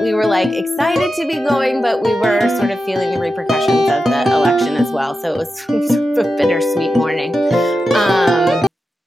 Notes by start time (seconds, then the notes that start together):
Already playing: G2 E4 G4
0.23 E4
0.44 C4
0.80 E4
0.96 G2 D#5
1.33 G4
1.49 B3 G4
2.05 G2 A#4
2.23 F4
2.40 B3 F4
2.59 B3 G4
2.96 G4
3.15 G2
3.49 G4 D#5
3.68 B3 G4
3.88 F4
4.06 B3 D#5
4.25 G2 G4
4.45 F4
4.60 B3 G4
4.78 B3
5.35 G2
5.69 D4
5.89 B3 D4
6.24 G4
6.42 G2 B4
6.77 G4
6.95 B3
7.34 D4
7.51 F3 F4 A4 C5
7.86 A4
7.91 D#5
8.06 F4 G4
8.27 F4
8.47 D#5
8.62 C3 G4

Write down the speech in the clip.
we were like excited to be going, but we were sort of feeling the repercussions of the election as well. So it was sort of a bittersweet morning. Um,